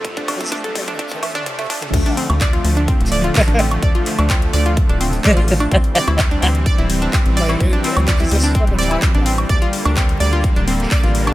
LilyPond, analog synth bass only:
\new Staff \with { instrumentName = "Analog synth bass" } { \clef bass \time 4/4 \key f \major \tempo 4 = 127 d,16 r8 d,8. d,8. d,,16 r8. d,16 r8 | d,16 r8 d,8. d,8. d,,8. r16 a,,8. | d,16 r8 d,8. d,8. d,,8. r16 a,,8. | d,16 r8 d,8. d,8. d,,8. r16 a,,8. |
d,16 r8 d,8. d,8. d,,8. r16 a,,8. | d,16 r8 d,8. d,8. d,,8. r16 a,,8. | }